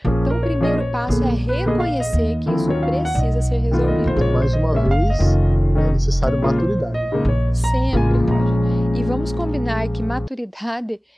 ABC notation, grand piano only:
X:1
M:3/4
L:1/8
Q:"Swing" 1/4=175
K:Bbm
V:1 name="Grand piano"
z B d e [cd]2 | z2 _c e f e- | e z2 d f g | [=d^d]2 z2 [=d^d] c |
d c e =e f _e- | e2 z4 | d2 c z e2 | d z b2 a z |
b6- | b6 |]
V:2 name="Grand piano"
[F,B,DA] z2 [F,B,DA] z2 | [=D,B,_CA] z2 [D,B,CA] z2 | z2 [=D,F,C=E] [_E,G,_DF]2 z | z3 [^D,=A,=B,^E]3 |
[D,A,B,F] z2 [D,A,B,D] z2 | [E,=A,DF]3 [E,A,DE] z2 | z [D,A,B,F] z3 [D,A,B,E] | z4 [D,A,B,F]2 |
[B,,F,A,D]6- | [B,,F,A,D]6 |]